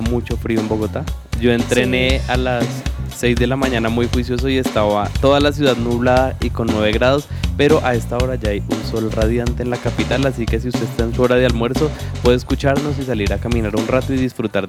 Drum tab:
CC |----------------|x---------------|----------------|----------------|
HH |x-x-x-x-x-x-x-x-|--x-x-x-x-x-x-x-|x-x-x-x-x-x-x-x-|x-x-x-x-x-x-x-x-|
SD |----o-------o---|----o-------o--o|----o--o----o--o|----o-------o---|
BD |o-o-----o-o-----|o-o---o---o-----|o-o-----o-o-----|o-o---o---o-----|

CC |----------------|----------------|----------------|
HH |x-x-x-x-x-x-----|x-x-x-x-x-x-x-x-|x-x-x-x-x-x-x-x-|
SD |----o--o----oooo|----o--o----o--o|----o-------o--o|
BD |o-o-----o-o-----|o-o---o---o-----|o-o-----o-o-----|